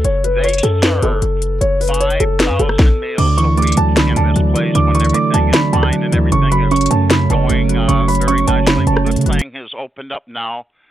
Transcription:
0.04 0.61 F#1 loud
0.04 0.22 C#5 medium
0.04 closed hi-hat medium
0.24 0.42 B4 medium
0.24 closed hi-hat medium
0.44 0.62 C#5 medium
0.44 closed hi-hat medium
0.49 closed hi-hat medium
0.53 closed hi-hat medium
0.58 closed hi-hat medium
0.63 1.01 F#2 loud
0.63 0.81 A4 medium
0.63 closed hi-hat medium
0.83 1.01 B4 medium
0.83 snare loud
0.83 closed hi-hat medium
1.02 1.21 F#1 loud
1.02 1.58 A4 medium
1.02 closed hi-hat medium
1.22 1.60 F#1 loud
1.22 closed hi-hat medium
1.42 closed hi-hat medium
1.61 2.18 F#1 loud
1.61 1.79 C#5 medium
1.61 closed hi-hat medium
1.81 1.99 B4 medium
1.81 closed hi-hat soft
1.81 open hi-hat medium
1.88 closed hi-hat medium
1.94 closed hi-hat medium
2.00 2.18 C#5 medium
2.00 closed hi-hat medium
2.10 closed hi-hat medium
2.20 2.51 F#1 loud
2.20 2.38 A4 medium
2.20 closed hi-hat medium
2.39 2.57 B4 medium
2.39 snare loud
2.39 closed hi-hat medium
2.50 2.59 F#2 loud
2.59 2.78 F#1 loud
2.59 3.15 A4 medium
2.59 closed hi-hat medium
2.69 cross-stick medium
2.79 kick loud
2.79 snare medium
3.18 3.75 D2 loud
3.18 3.95 D3 medium
3.18 9.42 F#3 medium
3.18 6.29 E4 medium
3.18 9.42 A4 medium
3.18 6.29 D5 medium
3.18 3.36 D6 medium
3.18 closed hi-hat medium
3.18 crash loud
3.38 4.36 E3 medium
3.38 3.55 C#6 medium
3.38 closed hi-hat medium
3.57 4.55 A3 medium
3.57 3.75 D6 medium
3.57 closed hi-hat medium
3.62 closed hi-hat medium
3.67 closed hi-hat medium
3.72 closed hi-hat medium
3.77 3.98 D2 loud
3.77 4.35 F#3 medium
3.77 3.95 A5 medium
3.77 closed hi-hat medium
3.96 4.15 C#2 loud
3.96 4.74 D3 medium
3.96 4.15 B5 medium
3.96 snare loud
3.96 closed hi-hat medium
4.16 4.35 D2 loud
4.16 4.72 A5 medium
4.16 closed hi-hat medium
4.36 4.55 D2 loud
4.36 5.33 F#3 medium
4.36 closed hi-hat medium
4.56 4.94 E3 medium
4.56 closed hi-hat medium
4.75 5.13 D2 loud
4.75 5.52 D3 loud
4.75 4.93 D6 medium
4.75 closed hi-hat medium
4.95 5.93 E3 medium
4.95 5.13 C#6 medium
4.95 closed hi-hat medium
5.00 closed hi-hat medium
5.05 closed hi-hat medium
5.09 closed hi-hat soft
5.14 6.12 A3 loud
5.14 5.32 D6 medium
5.14 closed hi-hat medium
5.34 5.53 D2 loud
5.34 5.92 F#3 medium
5.34 5.52 A5 medium
5.34 closed hi-hat medium
5.53 6.32 D3 medium
5.53 5.71 B5 medium
5.53 snare loud
5.53 closed hi-hat medium
5.73 5.92 D2 loud
5.73 6.28 A5 medium
5.73 closed hi-hat medium
5.83 cross-stick medium
5.93 6.32 F#3 medium
5.93 closed hi-hat medium
6.12 6.31 D2 loud
6.12 6.32 E3 medium
6.12 closed hi-hat medium
6.32 6.88 F#1 loud
6.32 7.09 C#3 loud
6.32 9.42 C#4 medium
6.32 9.42 C#5 loud
6.32 6.50 C#6 medium
6.32 closed hi-hat medium
6.51 7.49 F#3 medium
6.51 6.69 B5 medium
6.51 closed hi-hat medium
6.71 7.69 C#4 loud
6.71 6.89 C#6 loud
6.71 closed hi-hat medium
6.76 closed hi-hat medium
6.81 closed hi-hat medium
6.86 closed hi-hat medium
6.91 7.28 F#2 loud
6.91 7.48 A3 medium
6.91 7.09 A5 medium
6.91 closed hi-hat medium
7.10 7.88 C#3 medium
7.10 7.28 B5 medium
7.10 snare loud
7.10 closed hi-hat medium
7.30 7.49 F#1 loud
7.30 7.85 A5 medium
7.30 closed hi-hat medium
7.49 7.87 F#1 loud
7.49 8.46 A3 loud
7.49 closed hi-hat medium
7.69 8.07 F#3 medium
7.69 closed hi-hat medium
7.88 8.45 F#1 loud
7.88 8.66 C#3 medium
7.88 8.06 C#6 medium
7.88 closed hi-hat medium
8.08 9.06 F#3 medium
8.08 8.26 B5 medium
8.08 closed hi-hat soft
8.08 open hi-hat medium
8.15 closed hi-hat medium
8.21 closed hi-hat medium
8.28 9.26 C#4 loud
8.28 8.46 C#6 medium
8.28 closed hi-hat medium
8.38 closed hi-hat medium
8.47 8.79 F#1 loud
8.47 9.05 A3 medium
8.47 8.65 A5 medium
8.47 closed hi-hat medium
8.67 9.42 C#3 medium
8.67 8.85 B5 medium
8.67 snare loud
8.67 closed hi-hat medium
8.77 8.86 F#2 loud
8.87 9.18 F#1 loud
8.87 9.42 A5 medium
8.87 closed hi-hat medium
8.97 cross-stick medium
9.06 9.42 A3 medium
9.06 closed hi-hat soft
9.11 closed hi-hat medium
9.16 9.26 C#3 loud
9.16 closed hi-hat medium
9.21 closed hi-hat medium
9.26 9.42 F#1 loud
9.26 9.42 F#3 medium
9.26 closed hi-hat medium
9.33 closed hi-hat medium

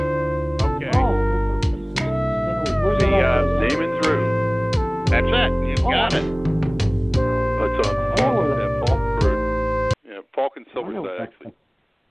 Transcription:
0.00 0.56 D2 medium
0.00 0.96 D3 medium
0.00 0.92 D4 medium
0.00 0.96 E4 medium
0.00 0.94 F4 medium
0.00 0.61 C5 medium
0.00 0.71 D5 medium
0.00 0.96 F5 soft
0.59 0.91 F1 medium
0.59 0.77 A4 medium
0.59 kick medium
0.59 closed hi-hat medium
0.91 1.59 G1 medium
0.91 1.72 G3 medium
0.91 1.72 D4 medium
0.91 1.73 F4 medium
0.91 kick loud
0.91 closed hi-hat medium
0.95 1.69 A#4 medium
0.95 1.74 A#4 medium
0.95 1.74 A5 medium
1.63 1.94 G1 medium
1.63 kick medium
1.63 closed hi-hat medium
1.95 2.33 C2 medium
1.95 2.75 C3 medium
1.95 2.76 G3 medium
1.95 2.76 A#3 medium
1.95 2.77 D4 medium
1.95 finger snap loud
1.95 closed hi-hat medium
1.99 2.77 E4 medium
1.99 2.05 G4 medium
1.99 2.72 E5 loud
2.06 2.81 A4 medium
2.33 2.69 A#1 medium
2.66 2.98 G1 medium
2.66 closed hi-hat medium
2.70 3.74 D5 loud
2.98 3.66 F1 loud
2.98 3.79 F3 medium
2.98 3.79 C4 medium
2.98 3.80 E4 medium
2.98 kick loud
2.98 closed hi-hat medium
3.02 3.81 G4 medium
3.02 3.09 G#4 medium
3.10 3.85 A4 medium
3.70 4.02 E1 medium
3.70 4.78 C5 medium
3.70 closed hi-hat medium
4.02 4.82 F3 medium
4.02 4.83 C4 medium
4.02 4.84 E4 medium
4.02 finger snap medium
4.02 closed hi-hat medium
4.06 4.70 A1 medium
4.06 4.84 G4 medium
4.06 4.85 A4 medium
4.73 5.05 G1 medium
4.73 5.09 A4 medium
4.73 kick medium
4.73 closed hi-hat medium
5.05 5.73 F1 medium
5.05 5.86 F3 medium
5.05 5.86 C4 medium
5.05 5.87 D#4 medium
5.05 kick loud
5.05 closed hi-hat medium
5.10 5.88 G4 medium
5.10 5.88 A4 medium
5.10 5.83 C5 medium
5.77 6.47 F1 medium
5.77 kick medium
5.77 closed hi-hat medium
6.09 6.89 F3 medium
6.09 6.90 C4 medium
6.09 6.91 D#4 medium
6.09 6.91 G4 medium
6.09 snare soft
6.09 closed hi-hat medium
6.14 6.92 A4 medium
6.45 6.77 A1 medium
6.45 high tom medium
6.63 mid tom medium
6.80 7.12 A1 medium
6.80 closed hi-hat medium
6.80 mid tom medium
7.12 7.84 A#1 medium
7.12 7.92 A#2 medium
7.12 7.93 A#3 medium
7.12 7.94 D4 medium
7.12 kick medium
7.12 closed hi-hat medium
7.16 7.94 G4 medium
7.16 7.87 C5 medium
7.16 7.95 C5 medium
7.84 8.15 G1 medium
7.84 8.19 D5 medium
7.84 closed hi-hat medium
8.16 8.83 C2 medium
8.16 8.96 A#2 medium
8.16 8.97 A#3 medium
8.16 8.97 D4 medium
8.16 8.84 D5 medium
8.16 finger snap medium
8.16 closed hi-hat medium
8.20 8.98 G4 medium
8.20 8.99 A#4 medium
8.82 8.89 A4 medium
8.87 9.19 G1 medium
8.87 9.24 A#4 medium
8.87 kick medium
8.87 closed hi-hat medium
9.19 9.87 A1 medium
9.19 9.94 A2 medium
9.19 9.94 A3 medium
9.19 9.94 D#4 medium
9.19 9.94 C5 loud
9.19 kick loud
9.19 closed hi-hat medium
9.23 9.94 G4 medium
9.23 9.94 C5 medium

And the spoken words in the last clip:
Okay. Oh, Stanley's. Where's The, that at? uh, Bill? Is that- Damon's Root. That's it. You Oh, got I- it. It's on I know where Falcon, that- uh, Falcon Road. Yeah, Falcon I Silverside actually.